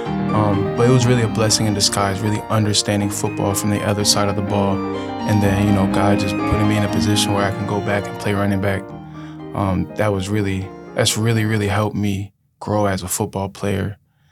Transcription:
<<
  \new Staff \with { instrumentName = "Violin" } { \time 3/4 \key ees \major \tempo 4 = 122 g''8 d'''8 c'''8 bes''8 aes''16 g''8 aes''16 | bes''2~ bes''8 r8 | aes''8 ees'''8 d'''8 c'''8 bes''8 aes''8 | g''8 d'''8 c'''8 bes''8 aes''8 g''8 |
aes''8 ees'''8 d'''8 c'''8 bes''8 aes''8 | f''2 r4 | g''8 d'''8 c'''8 bes''8 aes''8 g''8 | f''2~ f''8 aes''8 | }
  \new Staff \with { instrumentName = "Violin" } { \time 3/4 \key ees \major g'4 g'4 ees''4 | d''2~ d''8 r8 | r4 c''2 | bes'4 d''4 ees''4 |
c''4 f''4 ees''4 | d''2~ d''8 r8 | r4 ees''4 c''4 | bes'4 d''2 | }
  \new Staff \with { instrumentName = "Grand piano" } { \time 3/4 \key ees \major ees,16 bes,16 bes16 ees'16 g'16 ees''16 g''16 ees''16 c,16 g,16 c'16 ees'16 | bes,,16 f,16 d'16 f'16 bes'16 f''16 bes''16 f''16 d''16 bes'16 f'16 d'16 | aes,16 ees16 ees'16 aes'16 c''16 aes''16 c'''16 aes''16 d,16 d16 d'16 f'16 | g,16 d16 d'16 g'16 bes'16 g''16 bes''16 g''16 c,16 g,16 c'16 ees'16 |
aes,16 ees16 c'16 ees'16 aes'16 ees''16 aes''16 ees''16 aes,16 aes16 c'16 f'16 | bes,16 f16 d'16 f'16 bes'16 f''16 bes''16 f''16 d''16 bes'16 f'16 d'16 | ees,8 ees'8 g'8 bes'8 ees''8 bes'8 | d,8 f'8 aes'8 bes'8 f''8 bes'8 | }
  \new Staff \with { instrumentName = "Cello" } { \time 3/4 \key ees \major g8 d'8 c'8 bes8 aes16 g8 aes16 | bes2~ bes8 r8 | aes8 ees'8 d'8 c'8 bes8 aes8 | g8 d'8 c'8 bes8 aes8 g8 |
aes8 ees'8 d'8 c'8 bes8 aes8 | f2 r4 | g8 d'8 c'8 bes8 aes8 g8 | f2~ f8 aes8 | }
>>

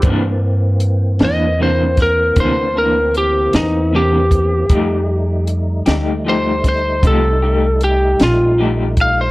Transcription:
<<
  \new Staff \with { instrumentName = "Lead electric guitar" } { \time 12/8 \key c \mixolydian \tempo 4. = 51 r4. ees''8 c''8 bes'8 c''8 bes'8 g'8 ees'8 g'4~ | g'4 r4 c''8 c''8 a'4 g'8 f'8 r8 f''16 c''16 | }
  \new Staff \with { instrumentName = "Clean electric guitar" } { \time 12/8 \key c \mixolydian <c e bes d'>8 r4 <e bes d'>8 <c e bes d'>8 r8 <c e bes d'>8 <e bes d'>8 r4 <c e bes d'>8 r8 | <f a ees' g'>8 r4 <a ees' g'>8 <f a ees' g'>8 r8 <f a ees' g'>8 <a ees' g'>8 r4 <f a ees' g'>8 r8 | }
  \new Staff \with { instrumentName = "Tonewheel organ" } { \time 12/8 \key c \mixolydian d''8 r1 r4. | r1. | }
  \new Staff \with { instrumentName = "Tonewheel organ" } { \time 12/8 \key c \mixolydian <e bes c'>1. | <g a ees'>1. | }
  \new Staff \with { instrumentName = "Upright bass" } { \clef bass \time 12/8 \key c \mixolydian g,4. e,4. d,4. e,4. | f,4. d,4. c,4. bes,,4. | }
  \new DrumStaff \with { instrumentName = "Drums" } \drummode { \time 12/8 <hh bd>4 hh8 <hh sn>4 <hh bd sn>8 <hh bd>4 hh8 <hh sn>4 <hh bd>8 | <hh bd>4 hh8 <hh sn>4 <hh bd sn>8 <hh bd>4 hh8 <hh sn>4 <hh bd>8 | }
>>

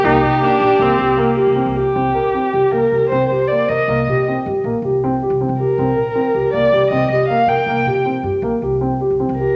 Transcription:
<<
  \new Staff \with { instrumentName = "Violin" } { \time 5/4 \key bes \mixolydian \tempo 4 = 157 g'1 r8 g'8~ | g'2 bes'4 c''8 c''8 d''8 ees''8~ | ees''4 r2. r8 bes'8~ | bes'2 d''4 ees''8 ees''8 f''8 g''8~ |
g''4 r2. r8 bes'8 | }
  \new Staff \with { instrumentName = "Grand piano" } { \time 5/4 \key bes \mixolydian bes8 g'8 bes8 g'8 bes8 g'8 bes8 g'8 c'8 g'8 | c'8 bes'8 c'8 g'8 bes8 g'8 c'8 g'8 bes8 bes'8 | bes8 g'8 c'8 g'8 bes8 g'8 c'8 g'8 c'8 g'8 | c'8 bes'8 c'8 g'8 bes8 g'8 c'8 g'8 bes8 bes'8 |
bes8 g'8 c'8 g'8 bes8 g'8 c'8 g'8 c'8 g'8 | }
  \new Staff \with { instrumentName = "Viola" } { \time 5/4 \key bes \mixolydian ees'4 d'4 c'4 bes4. r8 | r1 r4 | r1 r4 | r1 r4 |
r1 r4 | }
  \new Staff \with { instrumentName = "Upright bass" } { \clef bass \time 5/4 \key bes \mixolydian c,8 c8 r8 bes,,16 r16 c,16 r16 c,4~ c,16 c,8 c,8 r16 | c,8 bes,,8 r8 c,16 r16 c,8 c,16 r16 c,8 c,8 r8 c16 r16 | c,8 c8 r8 g,16 r16 bes,,16 r16 c,4~ c,16 c,8 c,8 r16 | c,8 bes,,8 r8 c,16 r16 c,8 c,16 r16 c,8 c,8 r8 c16 r16 |
c,8 c8 r8 g,16 r16 bes,,16 r16 c,4~ c,16 c,8 c,8 r16 | }
>>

